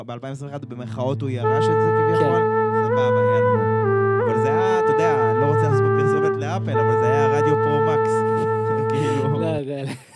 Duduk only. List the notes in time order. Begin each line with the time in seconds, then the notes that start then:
1.44 A4
2.92 B4
3.55 A4
3.84 G4
4.20 B4
4.28 A4
5.71 G4
6.74 A4